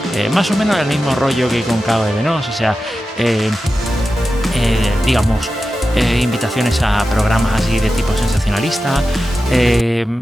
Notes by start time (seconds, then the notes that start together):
Already playing: D3 C4 D4 F4 A4 C5 E5, riser
0.04 D4 G4 A4 C5 E5 F5, snare
0.14 closed hi-hat
0.24 G4
0.33 D2 D4 A4 C5 E5 F5, snare, closed hi-hat
0.52 A1 A3 E4 G4 A4 C5 E5 G5, snare, closed hi-hat
0.72 A3 A4 C5 E5 G5, snare, closed hi-hat
0.81 A3 E4 G4 G5
0.85 C5
0.92 snare, closed hi-hat
1.02 A3 A4 C5 E5 G5
1.11 E1, snare, closed hi-hat
1.31 A3 A4 C5 E5 G5, snare, closed hi-hat
1.51 E1, snare, closed hi-hat
1.61 A3 A4 A#4 C5 E5 C6
1.70 snare, closed hi-hat
1.81 A4
1.90 A3 A4 C5 E5 A5, snare, closed hi-hat
2.10 D5
2.40 F5
2.59 D5
2.88 A4
3.18 D5
3.27 snare
3.38 E5, snare
3.53 snare
3.66 A#1 A#3 A#4 C5 D5 A5, kick, closed hi-hat, crash, impact
3.86 A#3 A#4 C5 D5 A5, closed hi-hat
3.96 D5
4.06 closed hi-hat
4.16 A#3 A#4 C5 D5 A5
4.25 F1, closed hi-hat
4.45 A#3 G4 A#4 C5 D5 A5, snare, closed hi-hat
4.64 F1, closed hi-hat
4.75 A#3 F4 A#4 C5 D5 C6
4.84 closed hi-hat
4.94 F4
5.04 D2 D4 A4 C5 E5 F5, closed hi-hat
5.09 closed hi-hat
5.14 closed hi-hat
5.19 closed hi-hat
5.23 D4 A4 C5 E5 F5, kick, closed hi-hat
5.43 D4 A4 C5 E5 F5, closed hi-hat
5.53 E5
5.63 closed hi-hat
5.73 D4 A4 C5 E5 F5
5.82 A1, closed hi-hat
6.01 D4 A4 C5 E5 F5, snare, closed hi-hat
6.21 closed hi-hat
6.32 D4 G4 A4 C5 E5 F5
6.41 closed hi-hat
6.51 G4
6.61 D4 A4 C5 E5 F5, closed hi-hat
6.66 closed hi-hat
6.71 D2, closed hi-hat
6.76 closed hi-hat
6.80 A1 A3 A4 C5 E5 G5, kick, closed hi-hat
7.00 A3 A4 C5 E5 G5, closed hi-hat
7.10 G5
7.19 closed hi-hat
7.30 A3 A4 C5 E5 G5
7.39 E1, closed hi-hat
7.59 A3 A4 C5 E5 G5, snare, closed hi-hat
7.78 E1, closed hi-hat
7.89 A3 A4 A#4 C5 E5 C6
7.98 closed hi-hat
8.09 A4
8.17 A3 A4 C5 E5 A5, closed hi-hat
8.23 closed hi-hat
8.28 closed hi-hat
8.32 closed hi-hat
8.37 F3 F4 A4 D5 G5, kick, closed hi-hat
8.57 F3 F4 A4 D5 G5, closed hi-hat
8.67 F5
8.76 closed hi-hat
8.87 F3 F4 A4 D5 G5
8.96 F1, closed hi-hat
9.15 F3 F4 A4 D5 G5, snare, closed hi-hat
9.35 C2, closed hi-hat
9.45 F3 F4 A4 D5 A5
9.55 snare, closed hi-hat
9.65 F3 F4 G4 A4 D5 A5
9.74 A1, closed hi-hat